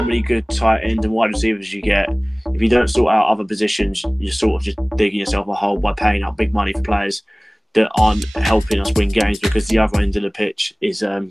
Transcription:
0, 0, Header, 1, 3, 480
1, 0, Start_track
1, 0, Tempo, 491803
1, 103, Time_signature, 4, 2, 24, 8
1, 9922, End_track
2, 0, Start_track
2, 0, Title_t, "FM bass"
2, 0, Program_c, 0, 39
2, 103, Note_on_c, 0, 36, 91
2, 409, Note_off_c, 0, 36, 0
2, 477, Note_on_c, 0, 36, 89
2, 769, Note_off_c, 0, 36, 0
2, 823, Note_on_c, 0, 36, 79
2, 915, Note_off_c, 0, 36, 0
2, 957, Note_on_c, 0, 36, 92
2, 1030, Note_off_c, 0, 36, 0
2, 1303, Note_on_c, 0, 34, 97
2, 1395, Note_off_c, 0, 34, 0
2, 1783, Note_on_c, 0, 31, 76
2, 1956, Note_off_c, 0, 31, 0
2, 2023, Note_on_c, 0, 36, 95
2, 2329, Note_off_c, 0, 36, 0
2, 2397, Note_on_c, 0, 36, 90
2, 2689, Note_off_c, 0, 36, 0
2, 2744, Note_on_c, 0, 36, 81
2, 2835, Note_off_c, 0, 36, 0
2, 2878, Note_on_c, 0, 36, 94
2, 2950, Note_off_c, 0, 36, 0
2, 3703, Note_on_c, 0, 31, 82
2, 3795, Note_off_c, 0, 31, 0
2, 3943, Note_on_c, 0, 36, 91
2, 4249, Note_off_c, 0, 36, 0
2, 4317, Note_on_c, 0, 36, 93
2, 4609, Note_off_c, 0, 36, 0
2, 4663, Note_on_c, 0, 36, 82
2, 4755, Note_off_c, 0, 36, 0
2, 4797, Note_on_c, 0, 36, 93
2, 4870, Note_off_c, 0, 36, 0
2, 5143, Note_on_c, 0, 34, 98
2, 5235, Note_off_c, 0, 34, 0
2, 5623, Note_on_c, 0, 31, 80
2, 5796, Note_off_c, 0, 31, 0
2, 5863, Note_on_c, 0, 36, 95
2, 6169, Note_off_c, 0, 36, 0
2, 6237, Note_on_c, 0, 36, 89
2, 6529, Note_off_c, 0, 36, 0
2, 6583, Note_on_c, 0, 36, 81
2, 6675, Note_off_c, 0, 36, 0
2, 6717, Note_on_c, 0, 36, 98
2, 6790, Note_off_c, 0, 36, 0
2, 7783, Note_on_c, 0, 36, 98
2, 8089, Note_off_c, 0, 36, 0
2, 8157, Note_on_c, 0, 36, 97
2, 8449, Note_off_c, 0, 36, 0
2, 8504, Note_on_c, 0, 36, 85
2, 8595, Note_off_c, 0, 36, 0
2, 8638, Note_on_c, 0, 36, 104
2, 8710, Note_off_c, 0, 36, 0
2, 8983, Note_on_c, 0, 34, 105
2, 9075, Note_off_c, 0, 34, 0
2, 9463, Note_on_c, 0, 31, 83
2, 9636, Note_off_c, 0, 31, 0
2, 9704, Note_on_c, 0, 36, 99
2, 9922, Note_off_c, 0, 36, 0
2, 9922, End_track
3, 0, Start_track
3, 0, Title_t, "Drums"
3, 7784, Note_on_c, 9, 36, 120
3, 7784, Note_on_c, 9, 49, 106
3, 7784, Note_on_c, 9, 82, 66
3, 7881, Note_off_c, 9, 36, 0
3, 7881, Note_off_c, 9, 49, 0
3, 7881, Note_off_c, 9, 82, 0
3, 8024, Note_on_c, 9, 42, 89
3, 8121, Note_off_c, 9, 42, 0
3, 8264, Note_on_c, 9, 36, 113
3, 8264, Note_on_c, 9, 39, 100
3, 8264, Note_on_c, 9, 82, 69
3, 8361, Note_off_c, 9, 36, 0
3, 8361, Note_off_c, 9, 39, 0
3, 8361, Note_off_c, 9, 82, 0
3, 8398, Note_on_c, 9, 82, 31
3, 8495, Note_off_c, 9, 82, 0
3, 8504, Note_on_c, 9, 42, 94
3, 8601, Note_off_c, 9, 42, 0
3, 8638, Note_on_c, 9, 82, 44
3, 8735, Note_off_c, 9, 82, 0
3, 8744, Note_on_c, 9, 36, 112
3, 8744, Note_on_c, 9, 82, 70
3, 8841, Note_off_c, 9, 36, 0
3, 8841, Note_off_c, 9, 82, 0
3, 8878, Note_on_c, 9, 82, 31
3, 8975, Note_off_c, 9, 82, 0
3, 8984, Note_on_c, 9, 42, 95
3, 9081, Note_off_c, 9, 42, 0
3, 9118, Note_on_c, 9, 82, 42
3, 9215, Note_off_c, 9, 82, 0
3, 9224, Note_on_c, 9, 36, 117
3, 9224, Note_on_c, 9, 39, 94
3, 9224, Note_on_c, 9, 82, 66
3, 9321, Note_off_c, 9, 36, 0
3, 9321, Note_off_c, 9, 39, 0
3, 9321, Note_off_c, 9, 82, 0
3, 9358, Note_on_c, 9, 82, 31
3, 9456, Note_off_c, 9, 82, 0
3, 9464, Note_on_c, 9, 42, 87
3, 9562, Note_off_c, 9, 42, 0
3, 9704, Note_on_c, 9, 36, 126
3, 9704, Note_on_c, 9, 82, 65
3, 9801, Note_off_c, 9, 36, 0
3, 9802, Note_off_c, 9, 82, 0
3, 9922, End_track
0, 0, End_of_file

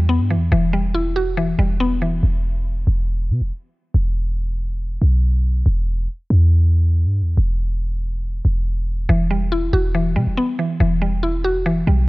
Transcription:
0, 0, Header, 1, 3, 480
1, 0, Start_track
1, 0, Key_signature, 1, "minor"
1, 0, Tempo, 428571
1, 579, Time_signature, 4, 2, 24, 8
1, 13532, End_track
2, 0, Start_track
2, 0, Title_t, "Synth pluck"
2, 0, Program_c, 0, 84
2, 0, Note_on_c, 0, 52, 91
2, 0, Note_on_c, 0, 55, 78
2, 0, Note_on_c, 0, 64, 87
2, 0, Note_on_c, 0, 66, 91
2, 100, Note_on_c, 0, 59, 88
2, 326, Note_off_c, 0, 52, 0
2, 339, Note_off_c, 0, 64, 0
2, 340, Note_on_c, 0, 52, 79
2, 566, Note_off_c, 0, 52, 0
2, 579, Note_off_c, 0, 66, 0
2, 580, Note_on_c, 0, 52, 104
2, 807, Note_off_c, 0, 55, 0
2, 820, Note_on_c, 0, 55, 84
2, 1059, Note_on_c, 0, 64, 86
2, 1300, Note_off_c, 0, 59, 0
2, 1300, Note_on_c, 0, 66, 91
2, 1526, Note_off_c, 0, 52, 0
2, 1540, Note_on_c, 0, 52, 98
2, 1766, Note_off_c, 0, 55, 0
2, 1779, Note_on_c, 0, 55, 84
2, 2019, Note_on_c, 0, 59, 98
2, 2246, Note_off_c, 0, 52, 0
2, 2259, Note_off_c, 0, 64, 0
2, 2260, Note_on_c, 0, 52, 78
2, 2499, Note_off_c, 0, 55, 0
2, 2499, Note_off_c, 0, 59, 0
2, 2500, Note_off_c, 0, 52, 0
2, 2500, Note_off_c, 0, 66, 0
2, 10181, Note_on_c, 0, 52, 94
2, 10421, Note_on_c, 0, 55, 81
2, 10661, Note_on_c, 0, 64, 93
2, 10900, Note_on_c, 0, 66, 93
2, 11127, Note_off_c, 0, 52, 0
2, 11141, Note_on_c, 0, 52, 93
2, 11366, Note_off_c, 0, 55, 0
2, 11379, Note_on_c, 0, 55, 83
2, 11620, Note_on_c, 0, 59, 92
2, 11847, Note_off_c, 0, 52, 0
2, 11860, Note_off_c, 0, 64, 0
2, 11860, Note_on_c, 0, 52, 80
2, 12086, Note_off_c, 0, 52, 0
2, 12100, Note_off_c, 0, 66, 0
2, 12100, Note_on_c, 0, 52, 92
2, 12326, Note_off_c, 0, 55, 0
2, 12340, Note_on_c, 0, 55, 82
2, 12579, Note_on_c, 0, 64, 90
2, 12819, Note_on_c, 0, 66, 94
2, 12820, Note_off_c, 0, 59, 0
2, 13046, Note_off_c, 0, 52, 0
2, 13059, Note_on_c, 0, 52, 97
2, 13286, Note_off_c, 0, 55, 0
2, 13300, Note_on_c, 0, 55, 78
2, 13532, Note_off_c, 0, 52, 0
2, 13532, Note_off_c, 0, 55, 0
2, 13532, Note_off_c, 0, 64, 0
2, 13532, Note_off_c, 0, 66, 0
2, 13532, End_track
3, 0, Start_track
3, 0, Title_t, "808-style bass"
3, 0, Program_c, 1, 38
3, 0, Note_on_c, 1, 40, 108
3, 219, Note_on_c, 1, 43, 96
3, 236, Note_off_c, 1, 40, 0
3, 400, Note_on_c, 1, 40, 99
3, 417, Note_off_c, 1, 43, 0
3, 571, Note_off_c, 1, 40, 0
3, 580, Note_on_c, 1, 28, 114
3, 1735, Note_off_c, 1, 28, 0
3, 1779, Note_on_c, 1, 28, 99
3, 2470, Note_off_c, 1, 28, 0
3, 2499, Note_on_c, 1, 28, 107
3, 3190, Note_off_c, 1, 28, 0
3, 3218, Note_on_c, 1, 28, 107
3, 3699, Note_on_c, 1, 47, 96
3, 3716, Note_off_c, 1, 28, 0
3, 3819, Note_on_c, 1, 28, 101
3, 3836, Note_off_c, 1, 47, 0
3, 3933, Note_off_c, 1, 28, 0
3, 4419, Note_on_c, 1, 28, 114
3, 5574, Note_off_c, 1, 28, 0
3, 5619, Note_on_c, 1, 35, 102
3, 6310, Note_off_c, 1, 35, 0
3, 6339, Note_on_c, 1, 28, 111
3, 6800, Note_off_c, 1, 28, 0
3, 7059, Note_on_c, 1, 40, 105
3, 7900, Note_on_c, 1, 43, 99
3, 7917, Note_off_c, 1, 40, 0
3, 8080, Note_on_c, 1, 40, 96
3, 8097, Note_off_c, 1, 43, 0
3, 8251, Note_off_c, 1, 40, 0
3, 8260, Note_on_c, 1, 28, 113
3, 9415, Note_off_c, 1, 28, 0
3, 9460, Note_on_c, 1, 28, 101
3, 10151, Note_off_c, 1, 28, 0
3, 10180, Note_on_c, 1, 28, 111
3, 10871, Note_off_c, 1, 28, 0
3, 10900, Note_on_c, 1, 28, 108
3, 11380, Note_on_c, 1, 47, 98
3, 11397, Note_off_c, 1, 28, 0
3, 11500, Note_on_c, 1, 28, 99
3, 11517, Note_off_c, 1, 47, 0
3, 11614, Note_off_c, 1, 28, 0
3, 12100, Note_on_c, 1, 28, 113
3, 13255, Note_off_c, 1, 28, 0
3, 13300, Note_on_c, 1, 35, 103
3, 13532, Note_off_c, 1, 35, 0
3, 13532, End_track
0, 0, End_of_file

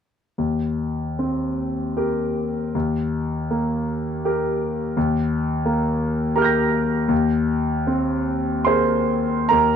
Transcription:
0, 0, Header, 1, 2, 480
1, 0, Start_track
1, 0, Key_signature, -3, "major"
1, 0, Tempo, 796813
1, 232, Time_signature, 3, 2, 24, 8
1, 1186, Tempo, 765306
1, 2146, Tempo, 722022
1, 4546, Tempo, 765306
1, 5026, Tempo, 815217
1, 6134, End_track
2, 0, Start_track
2, 0, Title_t, "Grand piano"
2, 0, Program_c, 0, 0
2, 230, Note_on_c, 0, 39, 36
2, 345, Control_c, 0, 64, 127
2, 716, Note_on_c, 0, 60, 31
2, 1185, Note_on_c, 0, 67, 29
2, 1186, Note_on_c, 0, 70, 31
2, 1484, Note_off_c, 0, 60, 0
2, 1647, Note_off_c, 0, 39, 0
2, 1648, Note_off_c, 0, 67, 0
2, 1649, Note_off_c, 0, 70, 0
2, 1674, Note_on_c, 0, 39, 45
2, 1683, Control_c, 0, 64, 0
2, 1795, Control_c, 0, 64, 127
2, 2150, Note_on_c, 0, 58, 36
2, 2645, Note_on_c, 0, 67, 36
2, 2646, Note_on_c, 0, 70, 37
2, 2928, Note_off_c, 0, 58, 0
2, 3089, Note_off_c, 0, 39, 0
2, 3093, Note_off_c, 0, 67, 0
2, 3094, Note_off_c, 0, 70, 0
2, 3122, Note_on_c, 0, 39, 52
2, 3128, Control_c, 0, 64, 0
2, 3239, Control_c, 0, 64, 127
2, 3579, Note_on_c, 0, 58, 42
2, 4045, Note_on_c, 0, 82, 35
2, 4046, Note_on_c, 0, 67, 41
2, 4049, Note_on_c, 0, 70, 44
2, 4061, Note_on_c, 0, 89, 34
2, 4087, Note_on_c, 0, 91, 38
2, 4104, Note_on_c, 0, 94, 35
2, 4345, Note_off_c, 0, 58, 0
2, 4512, Note_off_c, 0, 82, 0
2, 4513, Note_off_c, 0, 67, 0
2, 4515, Note_off_c, 0, 70, 0
2, 4519, Note_off_c, 0, 39, 0
2, 4521, Note_off_c, 0, 89, 0
2, 4529, Note_on_c, 0, 39, 51
2, 4534, Note_off_c, 0, 91, 0
2, 4542, Note_off_c, 0, 94, 0
2, 4556, Control_c, 0, 64, 0
2, 4647, Control_c, 0, 64, 127
2, 5023, Note_on_c, 0, 60, 38
2, 5480, Note_on_c, 0, 84, 57
2, 5492, Note_on_c, 0, 72, 44
2, 5494, Note_on_c, 0, 68, 33
2, 5500, Note_on_c, 0, 70, 35
2, 5796, Note_off_c, 0, 60, 0
2, 5959, Note_off_c, 0, 39, 0
2, 5963, Note_off_c, 0, 72, 0
2, 5964, Note_off_c, 0, 68, 0
2, 5967, Note_off_c, 0, 70, 0
2, 5975, Note_on_c, 0, 82, 63
2, 5981, Note_off_c, 0, 84, 0
2, 5986, Note_on_c, 0, 70, 49
2, 5991, Note_on_c, 0, 39, 40
2, 6000, Control_c, 0, 64, 0
2, 6104, Control_c, 0, 64, 127
2, 6134, Note_off_c, 0, 39, 0
2, 6134, Note_off_c, 0, 70, 0
2, 6134, Note_off_c, 0, 82, 0
2, 6134, End_track
0, 0, End_of_file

